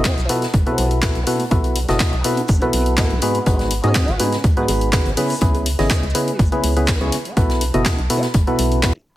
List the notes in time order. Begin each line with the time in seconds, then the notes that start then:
Already playing: B2 B3 E4 F#4 A4 D#5
0.04 kick, snare, clap, closed hi-hat
0.18 B1, closed hi-hat
0.29 B2 B3 E4 F#4 A4 B4, closed hi-hat, open hi-hat
0.42 snare, closed hi-hat
0.54 F#1, kick, closed hi-hat
0.67 B2 B3 E4 F#4 A4 B4, closed hi-hat
0.78 B1, closed hi-hat, open hi-hat
0.91 closed hi-hat
1.02 B2 B3 E4 F#4 A4 B4, kick, snare, clap, closed hi-hat
1.15 B1, closed hi-hat
1.27 B2 B3 E4 F#4 A4 B4, open hi-hat
1.40 closed hi-hat
1.51 B1 B2 B3 E4 F#4 A4 B4, kick, closed hi-hat
1.64 closed hi-hat
1.76 closed hi-hat, open hi-hat
1.89 F#1 B2 B3 E4 F#4 A4 D#5, snare, closed hi-hat
2.00 kick, snare, clap, closed hi-hat
2.13 B1, closed hi-hat
2.24 B2 B3 E4 F#4 A4 B4, closed hi-hat, open hi-hat
2.37 closed hi-hat
2.48 F#1, kick, closed hi-hat
2.62 B2 B3 E4 F#4 A4 B4, closed hi-hat
2.73 B1, closed hi-hat, open hi-hat
2.86 closed hi-hat
2.97 G#2 B3 E4 F#4 A4 B4, kick, snare, clap, closed hi-hat
3.10 B1, closed hi-hat
3.21 G#2 B3 D#4 F#4 G#4 B4, closed hi-hat, open hi-hat
3.35 closed hi-hat
3.46 G#1 G#2 B3 D#4 F#4 G#4 B4, kick, closed hi-hat
3.59 snare, closed hi-hat
3.71 closed hi-hat, open hi-hat
3.84 G#2 B3 D#4 F#4 G#4 D#5, closed hi-hat
3.95 kick, snare, clap, closed hi-hat
4.08 G#1, closed hi-hat
4.20 G#2 B3 D#4 F#4 G#4 B4, closed hi-hat, open hi-hat
4.32 snare, closed hi-hat
4.44 D#2, kick, closed hi-hat
4.57 G#2 B3 D#4 F#4 G#4 B4, closed hi-hat
4.68 G#1, closed hi-hat, open hi-hat
4.81 closed hi-hat
4.93 C#3 B3 D#4 F#4 G#4 B4, kick, snare, clap, closed hi-hat
5.06 G#1, closed hi-hat
5.17 C#3 B3 C#4 E4 G#4 B4, open hi-hat
5.30 closed hi-hat
5.41 C#2 C#3 B3 C#4 E4 G#4 B4, kick, closed hi-hat
5.55 closed hi-hat
5.66 closed hi-hat, open hi-hat
5.79 G#1 C#3 B3 C#4 E4 G#4 D#5, snare, closed hi-hat
5.90 kick, snare, clap, closed hi-hat
6.03 C#2, closed hi-hat
6.15 C#3 B3 C#4 E4 G#4 B4, closed hi-hat, open hi-hat
6.27 closed hi-hat
6.39 G#1, kick, closed hi-hat
6.52 C#3 B3 C#4 E4 G#4 B4, closed hi-hat
6.63 C#2, closed hi-hat, open hi-hat
6.77 C#3 B3 C#4 E4 G#4 B4, closed hi-hat
6.88 kick, snare, clap, closed hi-hat
7.01 C#2 C#3 B3 C#4 E4 G#4 C#5, closed hi-hat
7.12 closed hi-hat, open hi-hat
7.25 closed hi-hat
7.37 B1 B2 B3 E4 F#4 A4 B4, kick, closed hi-hat
7.50 snare, closed hi-hat
7.61 closed hi-hat, open hi-hat
7.74 F#1 B2 B3 E4 F#4 A4 D#5, closed hi-hat
7.85 kick, snare, clap, closed hi-hat
7.98 B1, closed hi-hat
8.10 B2 B3 E4 F#4 A4 B4, closed hi-hat, open hi-hat
8.22 snare, closed hi-hat
8.34 F#1, kick, closed hi-hat
8.47 B2 B3 E4 F#4 A4 B4, closed hi-hat
8.59 B1, closed hi-hat, open hi-hat
8.72 closed hi-hat
8.83 B2 B3 E4 F#4 A4 B4, kick, snare, clap, closed hi-hat